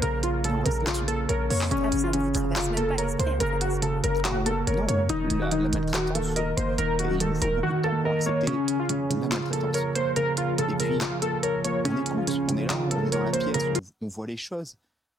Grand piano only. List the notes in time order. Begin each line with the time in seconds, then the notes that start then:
Already playing: C#3 A#3 C#5
0.02 C#3
0.44 C#3
0.66 C#3
0.87 C#3
1.07 A#3
1.29 C#5
1.50 A#3
1.71 C#3
2.14 C#3
2.35 C#3
2.56 C#3
2.77 A#3
2.98 C#5
3.20 A#3
3.40 C#3
3.82 C#3
4.04 C#3
4.25 C#3
4.45 A#3
4.67 C#5
4.88 A#3
5.10 D#3
5.51 D#3
5.73 D#3
6.15 A#3
6.36 D#5
6.57 A#3
6.78 D#3
7.20 D#3
7.41 D#3
7.63 D#3
7.85 A#3
8.06 D#5
8.26 A#3
8.47 C#3
8.90 C#3
9.10 C#3
9.31 C#3
9.53 A#3
9.74 C#5
9.96 A#3
10.16 C#3
10.58 C#3
10.80 C#3
11.01 C#3
11.22 A#3
11.43 C#5
11.65 A#3
11.85 C#3
12.27 C#3
12.49 C#3
12.70 C#3
12.91 A#3
13.12 C#5
13.34 A#3
13.55 C#3